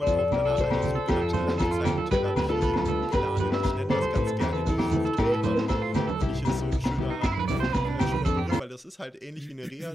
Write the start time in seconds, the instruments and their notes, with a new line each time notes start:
Already playing: steel-string acoustic guitar A4 D5, clean electric guitar C5
0.07 fingered electric bass F2, nylon-string guitar C4 F4 A4, kick, snare, shekere
0.19 clean electric guitar A4
0.31 fingered electric bass C2, clean electric guitar G4, snare, high conga, low agogo, shekere
0.45 clean electric guitar A4, nylon-string guitar A4
0.50 nylon-string guitar F4
0.57 steel-string acoustic guitar A4 C5, kick, shekere
0.70 clean electric guitar G4, snare, high conga, low agogo
0.82 nylon-string guitar C4 F4, low conga, shekere
0.87 nylon-string guitar A4
0.95 clean electric guitar A4
1.08 fingered electric bass F2, steel-string acoustic guitar F4 A4, clean electric guitar G4, kick, snare, low agogo, shekere
1.22 clean electric guitar A4
1.33 nylon-string guitar C4 F4 A4, clean electric guitar C5, snare, high conga, shekere
1.48 nylon-string guitar F4 A4, snare
1.58 steel-string acoustic guitar F4 A4, clean electric guitar A4, kick, snare, low agogo, shekere
1.71 clean electric guitar F4
1.84 nylon-string guitar C4 A4, clean electric guitar G4, muted nylon-string guitar stroke, snare, low conga, low agogo, shekere
1.97 clean electric guitar A4, high conga
2.11 fingered electric bass G2, nylon-string guitar G3 D4 G4 B4, steel-string acoustic guitar G4 B4, clean electric guitar B4, kick, snare, shekere
2.25 clean electric guitar A4
2.35 fingered electric bass D2, clean electric guitar B4, snare, high conga, low agogo, shekere
2.49 nylon-string guitar D4 G4 B4, steel-string acoustic guitar F4 A4, clean electric guitar A4
2.61 clean electric guitar B4, kick, shekere
2.74 snare, high conga, low agogo
2.85 nylon-string guitar G3 D4, clean electric guitar A4, low conga, shekere
2.89 nylon-string guitar B4, muted nylon-string guitar stroke
3.01 snare
3.12 fingered electric bass G2, steel-string acoustic guitar G4 B4, clean electric guitar B4, kick, snare, low agogo, shekere
3.37 nylon-string guitar G3 D4, clean electric guitar B4, high conga, shekere
3.41 nylon-string guitar G4 B4
3.52 nylon-string guitar D4 G4 B4, clean electric guitar E5, snare
3.63 kick, snare, low agogo, shekere
3.89 nylon-string guitar G3 D4 G4 B4, steel-string acoustic guitar A4 C5, clean electric guitar D5, snare, low conga, low agogo
4.02 clean electric guitar C5, high conga
4.14 fingered electric bass A2, nylon-string guitar A3 C4 E4 B4, kick, shekere
4.27 clean electric guitar A4
4.40 fingered electric bass E2, clean electric guitar G4, snare, high conga, low agogo, shekere
4.52 nylon-string guitar C4 E4 B4, clean electric guitar A4, shekere
4.66 steel-string acoustic guitar E4 A4, kick, snare, shekere
4.78 clean electric guitar G4, snare, high conga, low agogo
4.91 nylon-string guitar A3 C4 E4 B4, low conga, shekere
5.05 clean electric guitar A4, shekere
5.17 fingered electric bass A2, steel-string acoustic guitar E4 B4, clean electric guitar G4, kick, snare, low agogo, shekere
5.32 clean electric guitar A4
5.43 nylon-string guitar A3 C4 E4 B4, clean electric guitar C5, high conga, shekere
5.56 nylon-string guitar C4 E4 B4, snare, shekere
5.68 clean electric guitar A4, steel-string acoustic guitar A4 C5, kick, snare, low agogo, shekere
5.81 clean electric guitar F4
5.93 nylon-string guitar A3 C4 E4 B4, clean electric guitar G4, snare, low conga, low agogo, shekere
6.07 clean electric guitar A4, high conga, shekere
6.20 fingered electric bass C2, nylon-string guitar G3 B3 E4 G4, kick, shekere
6.45 nylon-string guitar G3 B3 E4, snare, low conga, low agogo, shekere
6.50 nylon-string guitar G4
6.61 nylon-string guitar B3 E4 G4
6.72 kick, shekere
6.84 snare, low agogo
6.98 nylon-string guitar G3 B3 E4 G4, low conga
7.10 clean electric guitar D#4
7.21 fingered electric bass G2, clean electric guitar E4, kick, snare, low agogo, shekere
7.32 clean electric guitar E4
7.37 clean electric guitar B4, high conga
7.48 fingered electric bass C2, nylon-string guitar G3 B3 E4 G4, clean electric guitar D5, snare, high conga, shekere
7.60 clean electric guitar C5, snare
7.73 fingered electric bass C2, clean electric guitar B4, kick, snare, low agogo, shekere
7.85 clean electric guitar D4
7.99 fingered electric bass C2, nylon-string guitar G3 B3 E4 G4, clean electric guitar G4, snare, low conga, low agogo, shekere
8.12 clean electric guitar B4, high conga, shekere
8.25 fingered electric bass F2, nylon-string guitar F3 C4 D4 A4, clean electric guitar A4, kick, shekere
8.37 clean electric guitar G4
8.50 nylon-string guitar F3 C4 D4, clean electric guitar F4, snare, low conga, low agogo, shekere
8.54 nylon-string guitar A4